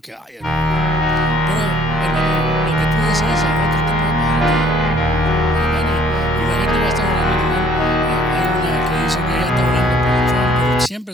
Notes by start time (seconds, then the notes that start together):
0.42 D#1 D#2 A#4
0.71 F#3
1.00 D#4 F#4
1.28 A#2
1.56 F#3
1.85 A#2
2.13 D#4 F#4 B4
2.43 F#3
2.70 D#1 D#2 A#4
2.99 G#3
3.27 D4 F4
3.56 A#2
3.84 G#3
4.11 A#2
4.40 D4 F4 B4
4.68 G#3
4.96 D#1 D#2 A#4
5.25 F#3
5.53 A#3 D#4
5.81 A#2
6.09 F#3
6.37 A#2
6.66 A#3 D#4 G#4
6.93 F#3
7.21 A#2 F#4
7.50 F#3
7.78 A#3 D#4
8.07 A#2
8.34 F#3
8.62 A#2
8.90 A#3 D#4
9.18 F#3
9.46 B1 B2 G#4
9.75 B3
10.03 B3 D#4
10.32 G#3
10.60 B3